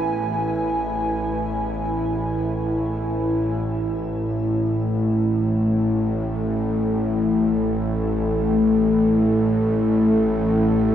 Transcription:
Already playing: A1 A2 E4 B4 G#5
3.67 A1 A2 A3
5.58 A4

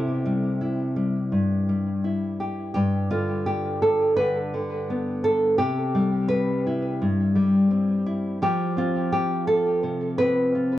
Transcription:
Already playing: C3 E4 G4
0.25 G3
0.61 E4
0.96 G3
1.32 G2
1.69 G3
2.04 E4
2.40 G4
2.74 G2 G4
3.11 D3 F4
3.46 G4
3.82 A4
4.16 D3 B4
4.54 D3
4.90 B3
5.24 A4
5.58 C3 G4
5.95 G3
6.28 B4
6.67 E4
7.02 G2
7.35 G3
7.71 C4
8.07 E4
8.42 F3 G4
8.77 C4 F4
9.13 G4
9.47 A4
9.83 C3
10.18 C4 B4
10.55 F4

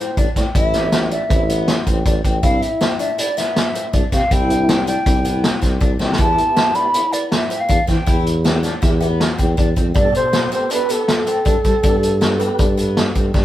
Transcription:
Already playing: C5
0.17 A1 D4, kick, closed hi-hat
0.36 A2 C4 D5, kick, snare, closed hi-hat
0.55 A1 E4 E5, kick, closed hi-hat
0.73 A3 C4 E4, snare, closed hi-hat
0.92 C4, snare, closed hi-hat
1.11 D4 E5, closed hi-hat
1.29 A1 A3 C4 E4, kick, closed hi-hat
1.49 B3, closed hi-hat
1.68 snare, closed hi-hat
1.87 A1 C4, kick, closed hi-hat
2.06 A1 D4, kick, closed hi-hat
2.25 A1 C4, kick, closed hi-hat
2.43 C2 C4 D4 E4 F5, kick, closed hi-hat
2.62 E5, closed hi-hat
2.81 C4, snare, closed hi-hat
2.99 D4 E5, closed hi-hat
3.18 E4 D5, closed hi-hat
3.37 B3 E5, snare, closed hi-hat
3.56 snare, closed hi-hat
3.75 C4, closed hi-hat
3.93 C2 D4, kick, closed hi-hat
4.12 C3 C4 F5, kick, snare, closed hi-hat
4.31 C2 E4 G5, kick, closed hi-hat
4.49 C4 D4 E4, closed hi-hat
4.69 C4, snare, closed hi-hat
4.87 D4 G5, closed hi-hat
5.06 C2 C4 D4 E4 G4, kick, closed hi-hat
5.25 B3, closed hi-hat
5.44 snare, closed hi-hat
5.62 C2 C4, kick, snare, closed hi-hat
5.81 C2 D4, kick, closed hi-hat
5.99 C2 C4, snare
6.12 snare
6.18 E2 B3 E4 G4 A5, kick, closed hi-hat
6.38 closed hi-hat
6.57 C4, snare, closed hi-hat
6.74 B3 D4 E4 G4 B5, closed hi-hat
6.94 E4, closed hi-hat
7.13 B3 D5, closed hi-hat
7.32 E5, snare, closed hi-hat
7.50 C4, closed hi-hat
7.61 F5
7.69 E2 D4, kick, closed hi-hat
7.87 E3 C4 G5, kick, snare, closed hi-hat
8.06 E2 E4, kick, closed hi-hat
8.26 closed hi-hat
8.45 B3 C4 E4 A4, snare, closed hi-hat
8.63 D4, snare, closed hi-hat
8.82 E2 B3 E4 G4, kick, snare, closed hi-hat
9.01 B3, closed hi-hat
9.20 snare, closed hi-hat
9.39 E2 C4, kick, closed hi-hat
9.57 E2 D4, kick, closed hi-hat
9.76 F2 C4, kick, closed hi-hat
9.94 G2 B2 D4 G4 A4 D5, kick, closed hi-hat
10.15 C5, closed hi-hat
10.33 B3, snare, closed hi-hat
10.52 B3 C4 G4 A4 C5, closed hi-hat
10.70 D4 B4, closed hi-hat
10.89 B3 A4, closed hi-hat
11.08 snare, closed hi-hat
11.27 C4, closed hi-hat
11.45 G2 D4, kick, closed hi-hat
11.65 G3 C4, kick, closed hi-hat
11.83 G2 B3 D4 G4 A4, kick, closed hi-hat
12.03 closed hi-hat
12.21 B3, snare, closed hi-hat
12.39 B3 C4 G4 B4, closed hi-hat
12.59 G2 D4, kick, closed hi-hat
12.78 B3, closed hi-hat
12.97 snare, closed hi-hat
13.15 G2 C4, kick, closed hi-hat
13.34 G2 D4, kick, snare

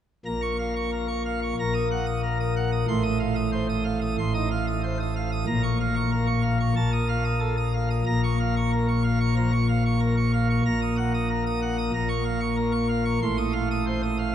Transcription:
0.26 A#1 A#2 A#5
0.42 C#6
0.59 F5
0.76 C#6
0.92 A#4
1.08 C#6
1.26 F5
1.42 C#6
1.59 A#1 A#2 A#5
1.74 D#6
1.91 F#5
2.06 D#6
2.23 A#4
2.40 D#6
2.56 F#5
2.72 D#6
2.88 A1 A2 C6
3.03 D#6
3.20 F5
3.36 D#6
3.52 C5
3.69 D#6
3.85 F5
4.01 D#6
4.19 A1 A2 C6
4.34 D#4 D#6
4.51 F5
4.67 D#6
4.83 C5
5.00 D#6
5.16 F5
5.32 D#6
5.47 A#1 A#2 A#5
5.63 C#6
5.80 F5
5.96 C#6
6.12 A#4
6.27 C#6
6.43 F5
6.60 C#6
6.76 A#1 A#2 A5
6.93 D#6
7.09 F5
7.25 D#6
7.40 A4
7.57 D#6
7.74 F5
7.90 D#6
8.06 A#1 A#2 A#5
8.24 C#6
8.40 F5
8.57 C#6
8.73 A#4
8.88 C#6
9.04 F5
9.20 C#6
9.36 F3 A#5
9.53 C#6
9.69 F5
9.86 C#6
10.00 A#4
10.17 C#6
10.34 F5
10.50 C#6
10.65 A#1 A#2 A#5
10.82 D#6
10.97 F#5
11.14 D#6
11.29 A#4
11.47 D#6
11.62 F#5
11.78 D#6
11.94 A#1 A#2 A#5
12.09 C#6
12.25 F5
12.41 C#6
12.57 A#4
12.72 C#6
12.89 F5
13.05 C#6
13.22 A1 A2 C6
13.38 D#6
13.53 F5
13.71 D#6
13.87 C5
14.03 D#6
14.19 F5

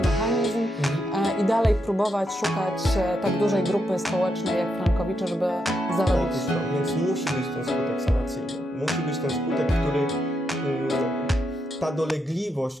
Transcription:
0.03 C#3 E3 C#4 E4 G#4 E5, kick, crash
0.43 C#4 E4 G#4, tambourine
0.84 E3 C#4 E4 G#4, clap
1.24 C#4 E4 G#4 E5, tambourine
1.65 kick
2.05 tambourine
2.27 F#5 B5
2.44 E3 C#4 E4 G#4 G#5 C#6, clap
2.67 C#5 G#5
2.84 A3 C#4 E4 A4 E5, kick, tambourine
3.25 C#3 E3 A3 C#4 A4
3.65 A3 C#4 A4, tambourine
4.06 E3 A3 C#4 A4, clap
4.46 A3 C#4 E4 A4 E5, tambourine
4.86 kick
5.27 tambourine
5.49 E5 A5
5.66 E3 A3 C#4 A4 F#5 B5, clap
5.89 G#5 C#6
6.07 B3 C#4 G#4 B4 D5, kick, tambourine
6.16 E5
6.47 E3 B3 C#4 G#4
6.87 B3 C#4 G#4, tambourine
7.28 E3 B3 C#4 G#4, clap
7.67 B3 C#4 G#4 B4 E5, tambourine
8.08 kick
8.49 tambourine
8.89 E3 B3 C#4 G#4, clap
9.28 B3 C#4 G#4, tambourine
9.50 C#4 G#4 B4 E5
9.69 E3 B3 C#4 G#4 B4 E5, kick
10.09 B3 C#4 G#4, tambourine
10.50 E3 B3 C#4 G#4, clap
10.89 B3 C#4 G#4 B4 E5, tambourine
11.30 kick, clap
11.71 tambourine

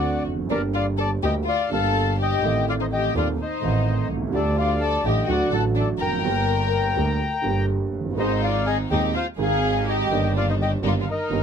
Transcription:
Already playing: D2 D3 A3 C4 F#4 D5 F#5
0.26 F1
0.33 E2
0.39 F2
0.47 G1 F#2 G2 D3 G3 D4
0.51 A#3 G4 A#4 D5
0.73 F4 D5 F5
0.97 A4 D5 A5
1.22 D2 D3 G3 A#3 G4 D#5 G5
1.44 F4 F5
1.49 D5
1.70 G1 G2 D3 G3 A#3 G4 A4 F5 A5
2.20 G4 D#5 G5
2.42 A1 A2 D#3 A3 C4 A4
2.69 F4 D5 F5
2.80 D#4 C5 D#5
2.91 G4 D#5 G5
3.14 D#1 D#2 D#3 A3 C4 F4 A4 D5 F5
3.40 D#4 C5 D#5
3.61 A1 A2 D#3 A3 C4
3.65 A4
4.10 C2
4.17 B1
4.22 C2
4.28 C#2 G3
4.33 D2 D3 A3 D4 G4 A4 D5
4.57 F4 D5 F5
4.81 A4 D5 A5
5.04 A1 A2 D3 G3 A3 G4 D#5 G5
5.27 D2 D3 F#3 A3 F#4 F#5
5.32 D5
5.50 A1 A2 D3 F#3 A3 F#4 A4 A5
5.55 F#5
5.75 D4 D5
5.80 A4
5.98 F1 A#4 G5 A#5
6.07 E2
6.12 F2
6.18 F#2
6.22 G1 G2 D3 G3 A#3
6.27 G4
6.96 D2 D3 G3 A#3 G4
7.42 G1 G2 D3 G3 A#3 G4
7.93 F#1
8.00 F1
8.05 F#1
8.12 G1 D#3
8.17 G#1 G#2 G#3 C4 D#4 G#4 C5 D#5
8.41 F4 D5 F5
8.65 G#4 D#5 G#5
8.90 D#1 D#2 D#3 G#3 C4 D#4 G4 G#4 D#5 G5
9.14 F4 C5 F5
9.37 G#1 G#2 D#3 G#3 C4 D#4 G#4
9.42 F5 G#5
9.86 G4 D#5 G5
10.10 G1 G2 D#3 G3 A#3 D4 G4
10.36 F4 D5 F5
10.49 D#4 C5 D#5
10.62 G4 D#5 G5
10.83 G1 G2 D#3 G3 A#3 D4 D#4 F4 G4
10.87 D5 F5
11.00 F4 F5
11.10 D#4 A#4 D#5
11.29 G1 G2 D#3 G3 A#3 D#4 G4

